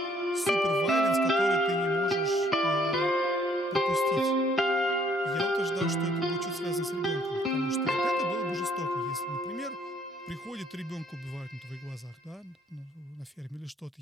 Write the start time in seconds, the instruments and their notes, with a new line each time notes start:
Already playing: clean electric guitar F4, pedal steel guitar D5
0.46 clean electric guitar G4, pedal steel guitar D5
0.88 clean electric guitar C4, pedal steel guitar E5
1.29 clean electric guitar G4, pedal steel guitar F5
2.11 clean electric guitar G4
2.52 clean electric guitar E4, pedal steel guitar D5
2.93 clean electric guitar F4, pedal steel guitar C5
3.75 clean electric guitar G4, pedal steel guitar C5
4.17 clean electric guitar C4
4.58 clean electric guitar G4, pedal steel guitar F5
5.40 clean electric guitar G4
5.81 clean electric guitar E3
6.22 clean electric guitar F4
7.04 clean electric guitar G4
7.45 clean electric guitar C4
7.87 clean electric guitar F4 A4, pedal steel guitar C5
7.95 clean electric guitar C5 F5